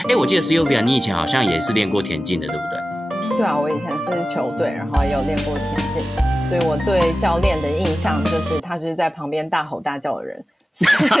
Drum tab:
RD |------|------|------|------|
SD |------|------|------|------|
BD |------|------|------|------|

RD |x-x-xx|x-x-x-|x-x-xx|
SD |--o-o-|--o-o-|--o-o-|
BD |o-----|o-----|o-----|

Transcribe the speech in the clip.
哎，我记得 Sylvia，你以前好像也是练过田径的，对不对？对啊，我以前是球队，然后也有练过田径。所以我对教练的印象就是他就是在旁边大吼大叫的人，